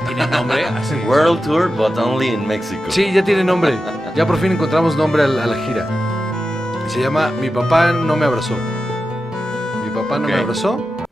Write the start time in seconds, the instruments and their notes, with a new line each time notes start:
Already playing: nylon-string guitar E3, harmonica C5
0.01 nylon-string guitar B2
0.23 nylon-string guitar E4
0.44 nylon-string guitar G3, harmonica B4
0.67 nylon-string guitar A2, harmonica A4
0.89 nylon-string guitar C4
1.11 nylon-string guitar B3
1.32 nylon-string guitar C4, harmonica G4
1.54 nylon-string guitar E3, harmonica A4
1.76 nylon-string guitar A3, harmonica B4
1.97 nylon-string guitar E4, harmonica C5
2.20 nylon-string guitar C4
2.40 nylon-string guitar A3, harmonica A4
2.61 nylon-string guitar C4
2.84 nylon-string guitar B3
3.05 nylon-string guitar C4, harmonica G4
3.28 nylon-string guitar E3, harmonica F#4
3.50 nylon-string guitar A3
3.72 nylon-string guitar E4
3.94 nylon-string guitar C4, harmonica G4
4.14 nylon-string guitar A2, harmonica A4
4.37 nylon-string guitar C4
4.58 nylon-string guitar B3
4.80 nylon-string guitar C4, harmonica C5
5.02 nylon-string guitar F#3, harmonica D5
5.24 nylon-string guitar A3
5.46 nylon-string guitar F#4, harmonica E5
5.67 nylon-string guitar C4
5.88 nylon-string guitar A2, harmonica C5
6.10 nylon-string guitar F#3
6.32 nylon-string guitar E3, harmonica B4
6.53 nylon-string guitar C4
6.74 nylon-string guitar F#3, harmonica C5
6.94 nylon-string guitar A3
7.18 nylon-string guitar F#4, harmonica D5
7.38 nylon-string guitar C4
7.60 nylon-string guitar B2, harmonica D#5
7.81 nylon-string guitar B3
8.02 nylon-string guitar A3, harmonica B4
8.24 nylon-string guitar B3
8.46 nylon-string guitar A3, harmonica A4
8.67 nylon-string guitar F#3
8.89 nylon-string guitar A4
9.10 nylon-string guitar B3
9.32 nylon-string guitar F#3, harmonica B4
9.53 nylon-string guitar B3
9.73 nylon-string guitar A3
9.95 nylon-string guitar B3, harmonica C5
10.15 nylon-string guitar A3, harmonica B4
10.38 nylon-string guitar F#3
10.57 nylon-string guitar A4
10.78 nylon-string guitar B3
10.98 nylon-string guitar E2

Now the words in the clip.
¿Tiene nombre? Así. World Tour, but only in Mexico. Sí, ya tiene nombre. Ya por fin encontramos nombre a la, a la gira. Se llama Mi papá no me abrazó. Mi papá no me abrazó.